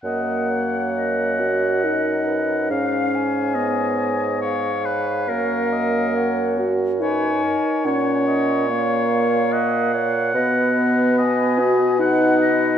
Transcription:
<<
  \new Staff \with { instrumentName = "Flute" } { \time 3/4 \key fis \major \tempo 4 = 71 fis''4 dis''2 | eis''8 gis''4. eis''4~ | eis''4 fis''8 r8 gis''4 | fis''4 eis''2 |
dis''4 gis''4 fis''8 dis''8 | }
  \new Staff \with { instrumentName = "Oboe" } { \time 3/4 \key fis \major fis''2. | eis''4 dis''4 cis''8 b'8 | ais'4. r8 cis''4 | cis''2 fis''4~ |
fis''4 dis''8 dis''8 fis''4 | }
  \new Staff \with { instrumentName = "Clarinet" } { \time 3/4 \key fis \major dis''8 cis''4. ais'8 b'8 | cis''2. | cis''8 dis''8 cis''8 r8 b'8 ais'8 | cis''8 dis''8 cis''8 cis''8 dis''8 cis''8 |
b'2. | }
  \new Staff \with { instrumentName = "French horn" } { \time 3/4 \key fis \major ais4. fis'8 dis'4 | cis'4 b4. r8 | ais4. fis'8 dis'4 | cis'4 ais4. r8 |
b4. fis'8 dis'4 | }
  \new Staff \with { instrumentName = "Bassoon" } { \clef bass \time 3/4 \key fis \major fis,2. | gis,2. | fis,2~ fis,8 r8 | ais,2. |
b,2. | }
>>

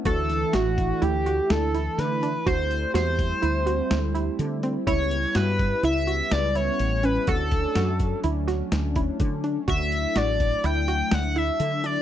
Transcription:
<<
  \new Staff \with { instrumentName = "Analog synth lead" } { \time 5/4 \key d \major \tempo 4 = 125 a'4 fis'4 g'4 a'4 b'4 | c''4 c''2. r4 | cis''4 b'4 e''4 d''8 cis''4 b'8 | a'2 r2. |
e''4 d''4 g''4 fis''8 e''4 d''8 | }
  \new Staff \with { instrumentName = "Synth arpeggio sound" } { \time 5/4 \key d \major fis'4 fis'4 e'8 fis'4 e'4 d'8 | fis'4 fis'4 e'8 fis'4 e'4 c'8 | e'4 fis'4 e'8 fis'4 e'4 cis'8 | fis'4 fis'4 e'8 fis'4 e'4 d'8 |
fis'4 fis'4 e'8 fis'4 e'4 d'8 | }
  \new Staff \with { instrumentName = "Analog synth pad" } { \time 5/4 \key d \major <e a d' e'>1~ <e a d' e'>4 | <g a c' e'>1~ <g a c' e'>4 | <g b cis' e'>1~ <g b cis' e'>4 | <fis a cis' d'>1~ <fis a cis' d'>4 |
<fis a d' e'>1~ <fis a d' e'>4 | }
  \new Staff \with { instrumentName = "Fretless electric bass" } { \clef bass \time 5/4 \key d \major d,4 a,,4 d,4 d,4 d4 | d,4 e,4 d,4 d,4 d4 | cis,4 g,4 cis,4 cis,4 a,,4 | d,4 fis,4 d,4 d,4 d4 |
d,4 a,,4 d,4 d,4 d4 | }
  \new DrumStaff \with { instrumentName = "Drums" } \drummode { \time 5/4 <hh bd>8 <hh sn>8 <hh sn>8 <hh bd>8 hh8 hh8 <hh sn>8 <hh sn>8 <hh sn>8 hh8 | <hh bd>8 hh8 <hh sn>8 <hh bd>8 hh8 hh8 <hh sn>8 hh8 hh8 hh8 | <hh bd>8 hh8 <hh sn>8 <hh bd>8 hh8 hh8 <hh sn>8 <hh sn>8 hh8 hh8 | <hh bd>8 <hh bd>8 <hh sn>8 <hh bd>8 hh8 <hh sn>8 <hh sn>8 <hh bd>8 <hh bd>8 hh8 |
<hh bd>8 hh8 <hh sn>8 <hh bd>8 hh8 hh8 <hh sn>8 hh8 hh8 hh8 | }
>>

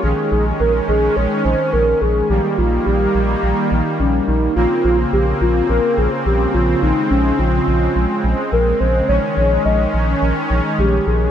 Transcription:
<<
  \new Staff \with { instrumentName = "Soft synth lead" } { \time 4/4 \key des \lydian \tempo 4 = 106 aes'8 aes'8 bes'8 aes'8 des''16. des''32 c''8 bes'8 aes'8 | g'8 f'8 g'4. r8 des'8 ees'8 | f'8 f'8 g'8 f'8 bes'8 aes'8 g'8 f'8 | ees'8 des'8 f'4. r8 bes'8 c''8 |
des''8 des''8 ees''8 r4. g'8 aes'8 | }
  \new Staff \with { instrumentName = "Supersaw synth" } { \clef bass \time 4/4 \key des \lydian << { <ees des'>1 | <ees bes>1 | <des c'>1~ | <des c'>1 |
<ees des'>1 | } \\ { aes1 | g1 | bes1 | aes1~ |
aes1 | } >> }
  \new Staff \with { instrumentName = "Analog synth bass" } { \clef bass \time 4/4 \key des \lydian bes,,8 bes,,8 bes,,8 bes,,8 bes,,8 bes,,8 bes,,8 bes,,8 | bes,,8 bes,,8 bes,,8 bes,,8 bes,,8 bes,,8 bes,,8 bes,,8 | bes,,8 bes,,8 bes,,8 bes,,8 bes,,8 bes,,8 bes,,8 bes,,8 | bes,,8 bes,,8 bes,,8 bes,,8 bes,,8 bes,,8 bes,,8 bes,,8 |
bes,,8 bes,,8 bes,,8 bes,,8 bes,,8 bes,,8 bes,,8 bes,,8 | }
>>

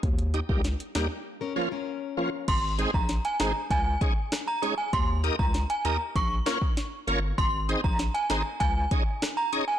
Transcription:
<<
  \new Staff \with { instrumentName = "Synth bell" } { \time 4/4 \key aes \major \tempo 4 = 98 r1 | c'''16 r8 bes''16 r16 aes''16 bes''16 r16 aes''8. r8 bes''16 r16 aes''16 | c'''16 r8 bes''16 r16 aes''16 bes''16 r16 des'''16 r16 des'''16 r4 r16 | c'''16 r8 bes''16 r16 aes''16 bes''16 r16 aes''8. r8 bes''16 r16 aes''16 | }
  \new Staff \with { instrumentName = "Steel-string acoustic guitar" } { \time 4/4 \key aes \major r2 r16 <des' bes'>16 <f' des''>16 <des' bes'>4~ <des' bes'>16 | r1 | r1 | r1 | }
  \new Staff \with { instrumentName = "Tonewheel organ" } { \time 4/4 \key aes \major r8 <ees' g'>16 <g bes ees' g'>16 r8 <g bes ees' g'>16 r8. <f bes des' f'>16 r8. <f bes des' f'>16 r16 | r8 <aes c' ees' aes' c''>16 r8. <aes c' ees' aes' c''>16 r8. <aes des' ees' aes' des''>16 r8. <aes des' ees' aes' des''>16 r16 | r8 <bes ees' g' bes' ees''>16 r8. <bes ees' g' bes' ees''>16 r8. <bes des' f' bes' des''>16 r8. <bes des' f' bes' des''>16 r16 | r8 <c' ees' aes' c'' ees''>16 r8. <c' ees' aes' c'' ees''>16 r8. <des' ees' aes' des'' ees''>16 r8. <des' ees' aes' des'' ees''>16 r16 | }
  \new Staff \with { instrumentName = "Sub bass" } { \clef bass \time 4/4 \key aes \major ees,8. des,8 r16 ees,16 r2 r16 | aes,,8. bes,,8 r16 aes,,16 r16 des,8 r4. | ees,8. des,8 r16 ees,16 r16 bes,,8 r4 g,,8 | aes,,8. bes,,8 r16 aes,,16 r16 des,8 r4. | }
  \new DrumStaff \with { instrumentName = "Drums" } \drummode { \time 4/4 <hh bd>16 hh16 hh16 bd16 <hh sn>16 hh16 <hh ss sn>8 r4 r4 | <cymc hh bd>8 hh16 bd16 <hh sn>16 hh16 <hh ss sn>8 <hh bd>8 <hh bd>8 <hh ss sn>8 hh8 | <hh bd>8 hh16 bd16 <hh sn>16 hh16 hh8 <hh bd>8 <hh ss sn>16 bd16 <hh sn>8 hh8 | <hh bd>8 hh16 bd16 <hh sn>16 hh16 <hh ss sn>8 <hh bd>8 <hh bd>8 <hh ss sn>8 hh8 | }
>>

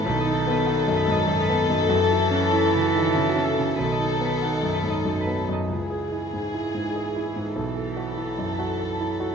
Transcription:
<<
  \new Staff \with { instrumentName = "Harp" } { \time 3/4 \key b \mixolydian \tempo 4 = 97 b'16 dis''16 a''16 b'16 fis''16 a''16 b'16 dis''16 a''16 b'16 a''16 dis''16 | fis'16 a'16 e''16 fis'16 cis''16 e''16 fis'16 a'16 e''16 fis'16 e''16 a'16 | b'16 dis''16 a''16 b'16 fis''16 a''16 b'16 dis''16 a''16 b'16 a''16 dis''16 | r2. |
r2. | }
  \new Staff \with { instrumentName = "Violin section" } { \time 3/4 \key b \mixolydian a'2.~ | a'2. | a'2~ a'8 r8 | gis'2. |
a'2. | }
  \new Staff \with { instrumentName = "Harmonium" } { \time 3/4 \key b \mixolydian << { <fis a'>2.~ | <fis a'>2.~ | <fis a'>2. | <gis gis'>2. |
<fis a'>2. | } \\ { dis'2. | e'2. | dis'2. | e'2.~ |
e'2. | } >> }
  \new Staff \with { instrumentName = "Grand piano" } { \time 3/4 \key b \mixolydian \tuplet 3/2 { b,,8 dis'8 b8 dis'8 fis,8 gis,8 fis,8 b8 fis,8 } | \tuplet 3/2 { fis,8 e'8 cis'8 e'8 cis8 dis8 cis8 cis'8 cis8 } | \tuplet 3/2 { b,,8 dis'8 b8 dis'8 fis,8 gis,8 fis,8 b8 fis,8 } | \tuplet 3/2 { cis,8 gis'8 e'8 gis,8 e'8 gis,8 gis'8 e'8 gis,8 } |
\tuplet 3/2 { b,,8 a'8 fis'8 e'8 fis,8 fis'8 a'8 e'8 fis'8 } | }
  \new Staff \with { instrumentName = "Cello" } { \clef bass \time 3/4 \key b \mixolydian dis2. | e2. | dis2~ dis8 r8 | e2.~ |
e2. | }
>>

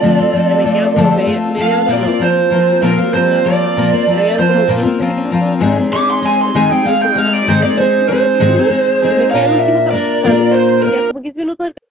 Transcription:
<<
  \new Staff \with { instrumentName = "Lead electric guitar" } { \time 6/8 \key bes \lydian \tempo 4. = 65 d''2 r8 f''8 | d''8 c''4 bes'8 c''8 d''8~ | d''4 c''8 r4. | r8 d'''16 c'''16 aes''16 c'''16 aes''16 g''16 f''16 g''16 f''16 d''16 |
c''16 d''16 c''8 c''2 | f''8 e''8 d''4 c''8 bes'8 | }
  \new Staff \with { instrumentName = "Twelve-string acoustic guitar" } { \time 6/8 \key bes \lydian <d f a c' f'>16 <a c' f'>16 <f a c' f'>8 <f a c' f'>8 <d f a c' f'>16 <a c' f'>16 <f a c' f'>8 <f a c' f'>8 | <bes, f bes c' f'>16 <bes c' f'>16 <f bes c' f'>8 <f bes c' f'>8 <bes, f bes c' f'>16 <bes c' f'>16 <f bes c' f'>8 <f bes c' f'>8 | <bes, f bes c' f'>16 <bes c' f'>16 <f bes c' f'>8 <f bes c' f'>8 <bes, f bes c' f'>16 <bes c' f'>16 <f bes c' f'>8 <f bes c' f'>8 | <aes, ees aes c' ees' aes'>16 <aes c' ees' aes'>16 <aes c' ees' aes'>8 <aes c' ees' aes'>8 <aes, ees aes c' ees' aes'>16 <aes c' ees' aes'>16 <aes c' ees' aes'>8 <aes c' ees' aes'>8 |
<aes, ees aes c' ees' aes'>16 <aes c' ees' aes'>16 <aes c' ees' aes'>8 <aes c' ees' aes'>8 <aes, ees aes c' ees' aes'>16 <aes c' ees' aes'>16 <aes c' ees' aes'>8 <aes c' ees' aes'>8 | <bes, bes d' f' bes'>4 <bes d' f' bes'>8 <bes, bes d' f' bes'>4 <d' f' bes'>8 | }
>>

